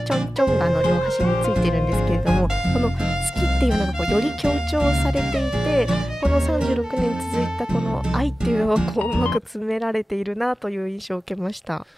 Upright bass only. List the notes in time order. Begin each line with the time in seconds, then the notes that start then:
Already playing: A#1
0.47 F1
1.21 A#1
1.56 A#1
1.92 G#1
2.28 G1
2.65 F1
3.37 C2
3.73 D2
4.08 D#2
4.44 D#2
4.81 C#2
5.18 C2
5.54 A#1
6.25 D#2
6.98 F2
7.69 C2
8.40 D2
8.64 muted upright bass stroke
8.78 D#2
9.14 F2